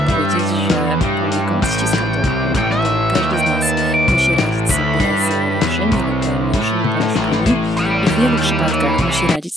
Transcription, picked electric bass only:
0, 0, Header, 1, 2, 480
1, 0, Start_track
1, 0, Tempo, 614125
1, 72, Time_signature, 4, 2, 24, 8
1, 7317, End_track
2, 0, Start_track
2, 0, Title_t, "Picked electric bass"
2, 0, Program_c, 0, 34
2, 67, Note_on_c, 0, 43, 81
2, 519, Note_off_c, 0, 43, 0
2, 554, Note_on_c, 0, 40, 94
2, 777, Note_off_c, 0, 40, 0
2, 788, Note_on_c, 0, 43, 97
2, 1239, Note_off_c, 0, 43, 0
2, 1271, Note_on_c, 0, 33, 103
2, 1721, Note_off_c, 0, 33, 0
2, 1748, Note_on_c, 0, 36, 89
2, 1974, Note_off_c, 0, 36, 0
2, 1986, Note_on_c, 0, 33, 91
2, 2439, Note_off_c, 0, 33, 0
2, 2467, Note_on_c, 0, 39, 89
2, 3160, Note_off_c, 0, 39, 0
2, 3189, Note_on_c, 0, 36, 102
2, 3415, Note_off_c, 0, 36, 0
2, 3429, Note_on_c, 0, 33, 79
2, 3655, Note_off_c, 0, 33, 0
2, 3669, Note_on_c, 0, 38, 98
2, 3895, Note_off_c, 0, 38, 0
2, 3911, Note_on_c, 0, 43, 80
2, 4362, Note_off_c, 0, 43, 0
2, 4395, Note_on_c, 0, 40, 93
2, 4619, Note_off_c, 0, 40, 0
2, 4631, Note_on_c, 0, 36, 106
2, 5082, Note_off_c, 0, 36, 0
2, 5110, Note_on_c, 0, 45, 91
2, 5562, Note_off_c, 0, 45, 0
2, 5594, Note_on_c, 0, 33, 100
2, 5818, Note_off_c, 0, 33, 0
2, 5834, Note_on_c, 0, 33, 77
2, 6284, Note_off_c, 0, 33, 0
2, 6325, Note_on_c, 0, 39, 91
2, 7009, Note_off_c, 0, 39, 0
2, 7030, Note_on_c, 0, 36, 93
2, 7255, Note_off_c, 0, 36, 0
2, 7273, Note_on_c, 0, 33, 86
2, 7317, Note_off_c, 0, 33, 0
2, 7317, End_track
0, 0, End_of_file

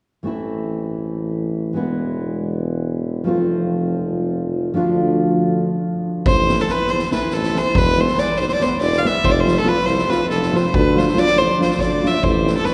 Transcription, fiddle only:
0, 0, Header, 1, 2, 480
1, 0, Start_track
1, 0, Key_signature, 0, "minor"
1, 0, Tempo, 427046
1, 297, Time_signature, 7, 3, 24, 8
1, 14316, End_track
2, 0, Start_track
2, 0, Title_t, "Fiddle"
2, 0, Program_c, 0, 110
2, 7044, Note_on_c, 0, 72, 95
2, 7428, Note_on_c, 0, 69, 70
2, 7445, Note_off_c, 0, 72, 0
2, 7544, Note_on_c, 0, 71, 86
2, 7561, Note_off_c, 0, 69, 0
2, 7757, Note_on_c, 0, 72, 70
2, 7773, Note_off_c, 0, 71, 0
2, 8012, Note_off_c, 0, 72, 0
2, 8019, Note_on_c, 0, 71, 59
2, 8243, Note_on_c, 0, 69, 73
2, 8260, Note_off_c, 0, 71, 0
2, 8516, Note_on_c, 0, 72, 85
2, 8533, Note_off_c, 0, 69, 0
2, 8739, Note_on_c, 0, 71, 93
2, 8756, Note_off_c, 0, 72, 0
2, 8997, Note_on_c, 0, 72, 82
2, 9014, Note_off_c, 0, 71, 0
2, 9203, Note_on_c, 0, 74, 84
2, 9220, Note_off_c, 0, 72, 0
2, 9410, Note_on_c, 0, 72, 79
2, 9427, Note_off_c, 0, 74, 0
2, 9448, Note_off_c, 0, 72, 0
2, 9455, Note_on_c, 0, 72, 67
2, 9529, Note_off_c, 0, 72, 0
2, 9545, Note_on_c, 0, 72, 98
2, 9596, Note_off_c, 0, 72, 0
2, 9602, Note_on_c, 0, 74, 61
2, 9692, Note_on_c, 0, 72, 80
2, 9709, Note_off_c, 0, 74, 0
2, 9898, Note_off_c, 0, 72, 0
2, 9905, Note_on_c, 0, 74, 79
2, 10094, Note_on_c, 0, 77, 63
2, 10111, Note_off_c, 0, 74, 0
2, 10189, Note_on_c, 0, 76, 81
2, 10206, Note_off_c, 0, 77, 0
2, 10395, Note_on_c, 0, 72, 90
2, 10412, Note_off_c, 0, 76, 0
2, 10465, Note_on_c, 0, 74, 69
2, 10482, Note_off_c, 0, 72, 0
2, 10565, Note_on_c, 0, 72, 76
2, 10582, Note_off_c, 0, 74, 0
2, 10770, Note_on_c, 0, 69, 84
2, 10787, Note_off_c, 0, 72, 0
2, 10881, Note_on_c, 0, 71, 91
2, 10898, Note_off_c, 0, 69, 0
2, 11081, Note_on_c, 0, 72, 87
2, 11098, Note_off_c, 0, 71, 0
2, 11352, Note_on_c, 0, 71, 84
2, 11369, Note_off_c, 0, 72, 0
2, 11569, Note_off_c, 0, 71, 0
2, 11576, Note_on_c, 0, 69, 70
2, 11869, Note_on_c, 0, 72, 72
2, 11886, Note_off_c, 0, 69, 0
2, 12007, Note_off_c, 0, 72, 0
2, 12007, Note_on_c, 0, 72, 73
2, 12082, Note_on_c, 0, 71, 86
2, 12099, Note_off_c, 0, 72, 0
2, 12349, Note_on_c, 0, 72, 76
2, 12366, Note_off_c, 0, 71, 0
2, 12568, Note_on_c, 0, 74, 102
2, 12585, Note_off_c, 0, 72, 0
2, 12792, Note_on_c, 0, 72, 89
2, 12809, Note_off_c, 0, 74, 0
2, 13049, Note_off_c, 0, 72, 0
2, 13064, Note_on_c, 0, 72, 69
2, 13267, Note_on_c, 0, 74, 73
2, 13284, Note_off_c, 0, 72, 0
2, 13568, Note_on_c, 0, 76, 79
2, 13585, Note_off_c, 0, 74, 0
2, 13751, Note_on_c, 0, 72, 74
2, 13768, Note_off_c, 0, 76, 0
2, 14103, Note_off_c, 0, 72, 0
2, 14132, Note_on_c, 0, 69, 78
2, 14219, Note_on_c, 0, 71, 81
2, 14236, Note_off_c, 0, 69, 0
2, 14316, Note_off_c, 0, 71, 0
2, 14316, End_track
0, 0, End_of_file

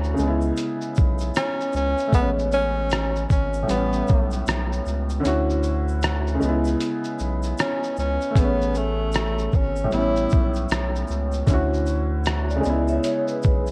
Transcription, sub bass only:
0, 0, Header, 1, 2, 480
1, 0, Start_track
1, 0, Key_signature, 3, "major"
1, 0, Tempo, 779221
1, 1310, Time_signature, 4, 2, 24, 8
1, 8449, End_track
2, 0, Start_track
2, 0, Title_t, "Sub bass"
2, 0, Program_c, 0, 38
2, 0, Note_on_c, 0, 38, 107
2, 86, Note_off_c, 0, 38, 0
2, 115, Note_on_c, 0, 37, 111
2, 321, Note_off_c, 0, 37, 0
2, 607, Note_on_c, 0, 35, 94
2, 807, Note_off_c, 0, 35, 0
2, 1074, Note_on_c, 0, 37, 89
2, 1200, Note_off_c, 0, 37, 0
2, 1312, Note_on_c, 0, 33, 102
2, 2006, Note_off_c, 0, 33, 0
2, 2036, Note_on_c, 0, 32, 100
2, 2241, Note_off_c, 0, 32, 0
2, 2276, Note_on_c, 0, 33, 108
2, 2481, Note_off_c, 0, 33, 0
2, 2527, Note_on_c, 0, 35, 86
2, 2727, Note_off_c, 0, 35, 0
2, 2756, Note_on_c, 0, 35, 98
2, 2961, Note_off_c, 0, 35, 0
2, 2995, Note_on_c, 0, 37, 85
2, 3201, Note_off_c, 0, 37, 0
2, 3236, Note_on_c, 0, 38, 101
2, 3928, Note_off_c, 0, 38, 0
2, 3959, Note_on_c, 0, 37, 106
2, 4163, Note_off_c, 0, 37, 0
2, 4438, Note_on_c, 0, 35, 92
2, 4642, Note_off_c, 0, 35, 0
2, 4915, Note_on_c, 0, 37, 84
2, 5041, Note_off_c, 0, 37, 0
2, 5149, Note_on_c, 0, 33, 110
2, 5845, Note_off_c, 0, 33, 0
2, 5876, Note_on_c, 0, 32, 94
2, 6081, Note_off_c, 0, 32, 0
2, 6115, Note_on_c, 0, 33, 110
2, 6320, Note_off_c, 0, 33, 0
2, 6367, Note_on_c, 0, 35, 94
2, 6567, Note_off_c, 0, 35, 0
2, 6597, Note_on_c, 0, 35, 97
2, 6802, Note_off_c, 0, 35, 0
2, 6837, Note_on_c, 0, 37, 84
2, 7041, Note_off_c, 0, 37, 0
2, 7071, Note_on_c, 0, 38, 99
2, 7765, Note_off_c, 0, 38, 0
2, 7798, Note_on_c, 0, 37, 108
2, 8002, Note_off_c, 0, 37, 0
2, 8286, Note_on_c, 0, 35, 89
2, 8449, Note_off_c, 0, 35, 0
2, 8449, End_track
0, 0, End_of_file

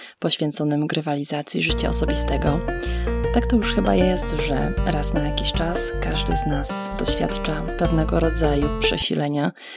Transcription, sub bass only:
0, 0, Header, 1, 2, 480
1, 0, Start_track
1, 0, Key_signature, -2, "major"
1, 0, Tempo, 769231
1, 1061, Time_signature, 4, 2, 24, 8
1, 5630, End_track
2, 0, Start_track
2, 0, Title_t, "Sub bass"
2, 0, Program_c, 0, 38
2, 1058, Note_on_c, 0, 34, 86
2, 1499, Note_off_c, 0, 34, 0
2, 1538, Note_on_c, 0, 29, 71
2, 1729, Note_off_c, 0, 29, 0
2, 1779, Note_on_c, 0, 34, 83
2, 2220, Note_off_c, 0, 34, 0
2, 2259, Note_on_c, 0, 29, 88
2, 2940, Note_off_c, 0, 29, 0
2, 2976, Note_on_c, 0, 31, 89
2, 3419, Note_off_c, 0, 31, 0
2, 3460, Note_on_c, 0, 26, 70
2, 3650, Note_off_c, 0, 26, 0
2, 3699, Note_on_c, 0, 31, 84
2, 4140, Note_off_c, 0, 31, 0
2, 4310, Note_on_c, 0, 26, 76
2, 4858, Note_off_c, 0, 26, 0
2, 4898, Note_on_c, 0, 33, 88
2, 5339, Note_off_c, 0, 33, 0
2, 5377, Note_on_c, 0, 29, 66
2, 5569, Note_off_c, 0, 29, 0
2, 5630, End_track
0, 0, End_of_file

